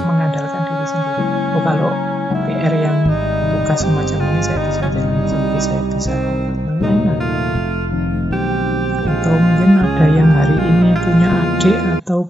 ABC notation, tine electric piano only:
X:1
M:4/4
L:1/16
Q:"Swing 16ths" 1/4=80
K:Ab
V:1 name="Tine electric piano"
z8 z2 b a _g _f3 | z16 | z16 | z16 |]
V:2 name="Tine electric piano" clef=bass
z6 [D,_G,A,B,_F]6 [D,G,A,B,E]2 z2 | z2 [C,E,G,A,E]2 z6 [C,E,G,C]2 z4 | z4 [B,,C,E,_G,E]4 z2 [E,F,=A,CE]6 | z6 [D,F,A,B,F]2 z4 [D,F,A,B,F]2 z2 |]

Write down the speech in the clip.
mengandalkan diri sendiri. Oh, kalau PR yang tugas semacam ini saya bisa jalanin sendiri, saya bisa kok Pak. Lalu enak. Atau mungkin ada yang hari ini punya adik atau